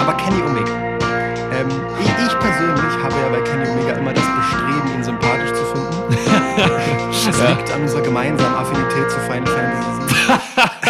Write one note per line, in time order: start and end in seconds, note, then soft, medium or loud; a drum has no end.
0.00 0.28 C2 medium
0.00 0.30 C3 medium
0.00 10.40 F3 medium
0.00 10.40 A#3 medium
0.00 0.30 C4 medium
0.00 10.40 F5 medium
0.00 5.18 A#5 medium
0.30 0.97 A#1 medium
0.30 1.00 A#2 medium
0.30 1.00 A#3 medium
0.30 kick loud
0.30 closed hi-hat medium
0.47 tambourine medium
0.66 closed hi-hat medium
1.00 2.02 A#1 medium
1.00 2.06 A#2 loud
1.00 2.06 A#3 loud
1.00 kick loud
1.00 closed hi-hat medium
1.00 tambourine medium
1.36 closed hi-hat medium
1.36 tambourine soft
1.53 tambourine medium
1.70 closed hi-hat medium
1.88 tambourine soft
2.05 2.39 C2 medium
2.05 2.41 C3 medium
2.05 2.41 C4 medium
2.05 snare loud
2.05 closed hi-hat medium
2.05 tambourine medium
2.41 2.74 C2 medium
2.41 2.76 C3 medium
2.41 2.77 C4 medium
2.41 kick loud
2.41 closed hi-hat medium
2.58 tambourine medium
2.76 3.09 A#1 medium
2.76 3.11 A#2 medium
2.76 3.12 A#3 loud
2.76 kick medium
2.76 closed hi-hat medium
2.76 tambourine soft
3.10 4.13 A#1 medium
3.10 4.16 A#2 medium
3.10 4.17 A#3 loud
3.10 kick medium
3.10 closed hi-hat medium
3.10 tambourine medium
3.46 closed hi-hat medium
3.65 tambourine medium
3.81 closed hi-hat medium
4.16 4.50 C2 medium
4.16 4.51 C3 medium
4.16 4.52 C4 medium
4.16 snare loud
4.16 closed hi-hat medium
4.16 tambourine medium
4.52 5.19 A#1 medium
4.52 5.22 A#2 medium
4.52 5.22 A#3 medium
4.52 kick loud
4.52 closed hi-hat medium
4.71 tambourine medium
4.87 closed hi-hat medium
5.22 6.24 A#1 medium
5.22 6.27 A#2 medium
5.22 6.27 A#3 loud
5.22 10.40 C5 medium
5.22 kick medium
5.22 closed hi-hat medium
5.22 tambourine loud
5.57 closed hi-hat medium
5.75 tambourine medium
5.92 closed hi-hat medium
6.26 6.60 C2 medium
6.26 6.62 C3 medium
6.26 6.63 C4 medium
6.26 snare loud
6.26 closed hi-hat medium
6.26 tambourine loud
6.62 7.29 A#1 medium
6.62 7.32 A#2 medium
6.62 7.32 A#3 medium
6.62 kick loud
6.62 closed hi-hat medium
6.82 tambourine medium
6.99 closed hi-hat medium
7.33 8.35 A#1 medium
7.33 8.38 A#2 loud
7.33 8.38 A#3 loud
7.33 kick loud
7.33 closed hi-hat medium
7.33 tambourine medium
7.69 closed hi-hat medium
7.87 tambourine medium
8.04 closed hi-hat medium
8.39 8.72 C2 medium
8.39 8.73 C3 medium
8.39 8.74 C4 medium
8.39 snare loud
8.39 closed hi-hat medium
8.39 tambourine medium
8.74 9.41 A#1 medium
8.74 9.44 A#2 medium
8.74 9.44 A#3 medium
8.74 kick loud
8.74 closed hi-hat medium
8.92 tambourine medium
9.10 closed hi-hat medium
9.45 10.40 A#1 medium
9.45 10.40 A#2 medium
9.45 10.40 A#3 loud
9.45 kick loud
9.45 closed hi-hat medium
9.45 tambourine medium
9.65 tambourine soft
9.82 closed hi-hat medium
10.00 tambourine medium
10.17 closed hi-hat medium
10.17 tambourine soft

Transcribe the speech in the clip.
Aber Kenny Omega. Ähm, ich, ich persönlich habe ja bei Kenny Omega immer das Bestreben, ihn sympathisch zu finden. Das Ja. liegt an unserer gemeinsamen Affinität zu Final Fantasy VII.